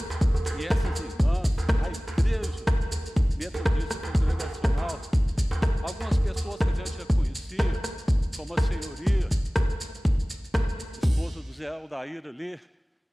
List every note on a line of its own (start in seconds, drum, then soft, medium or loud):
0.10 djembe slap medium
0.10 shaker soft
0.21 kick loud
0.21 djembe tone medium
0.21 shaker medium
0.35 djembe tone medium
0.35 shaker soft
0.46 djembe slap medium
0.46 shaker loud
0.61 shaker soft
0.70 kick loud
0.70 cross-stick loud
0.70 shaker medium
0.84 djembe slap medium
0.84 djembe tone medium
0.84 shaker soft
0.96 shaker medium
1.10 shaker soft
1.20 kick loud
1.20 shaker soft
1.34 shaker soft
1.44 kick medium
1.44 shaker medium
1.58 djembe slap medium
1.58 djembe tone medium
1.58 shaker soft
1.69 kick loud
1.69 cross-stick loud
1.69 shaker medium
1.84 shaker soft
1.94 shaker medium
2.08 djembe slap medium
2.08 shaker soft
2.18 kick loud
2.18 djembe tone medium
2.18 shaker medium
2.33 shaker soft
2.43 djembe tone medium
2.43 shaker medium
2.57 shaker soft
2.67 kick loud
2.67 cross-stick loud
2.67 shaker medium
2.81 shaker soft
2.92 djembe tone medium
2.92 shaker medium
3.06 shaker soft
3.16 kick loud
3.16 shaker soft
3.31 shaker soft
3.41 shaker medium
3.54 djembe slap medium
3.54 djembe tone medium
3.54 shaker soft
3.66 kick loud
3.66 cross-stick medium
3.66 shaker soft
3.80 shaker soft
3.91 cross-stick medium
3.91 shaker medium
4.03 djembe slap medium
4.03 shaker soft
4.15 kick loud
4.15 djembe tone medium
4.15 shaker soft
4.28 djembe tone medium
4.28 shaker soft
4.40 djembe slap medium
4.40 shaker medium
4.54 shaker soft
4.64 kick loud
4.64 cross-stick medium
4.64 shaker soft
4.78 djembe slap medium
4.78 djembe tone medium
4.78 shaker soft
4.89 shaker medium
5.03 shaker soft
5.13 kick loud
5.13 shaker soft
5.28 shaker soft
5.38 kick medium
5.38 shaker medium
5.51 djembe slap medium
5.51 djembe tone medium
5.51 shaker soft
5.62 kick loud
5.62 cross-stick medium
5.62 shaker soft
5.77 shaker soft
5.88 shaker medium
6.00 djembe slap medium
6.00 shaker soft
6.11 kick loud
6.11 djembe tone medium
6.11 shaker soft
6.26 shaker soft
6.36 djembe tone medium
6.36 shaker medium
6.51 shaker soft
6.61 kick loud
6.61 cross-stick medium
6.61 shaker soft
6.75 shaker soft
6.85 djembe tone medium
6.85 shaker medium
7.00 shaker soft
7.10 kick loud
7.10 shaker soft
7.25 shaker soft
7.35 shaker medium
7.49 shaker soft
7.59 kick loud
7.59 cross-stick loud
7.59 shaker soft
7.74 shaker soft
7.84 cross-stick medium
7.84 shaker medium
7.98 shaker soft
8.08 kick loud
8.08 shaker soft
8.22 shaker soft
8.33 shaker medium
8.47 shaker soft
8.57 kick loud
8.57 cross-stick medium
8.57 shaker soft
8.72 shaker soft
8.82 shaker medium
8.96 shaker soft
9.07 kick loud
9.07 shaker soft
9.21 shaker soft
9.31 kick medium
9.31 shaker medium
9.45 shaker soft
9.56 kick loud
9.56 cross-stick medium
9.56 shaker soft
9.70 shaker soft
9.81 shaker medium
9.95 shaker soft
10.05 kick loud
10.05 shaker soft
10.20 shaker soft
10.30 shaker medium
10.44 shaker soft
10.54 kick loud
10.54 cross-stick loud
10.54 shaker soft
10.69 shaker soft
10.80 shaker medium
10.94 shaker soft
11.03 kick loud
11.03 crash medium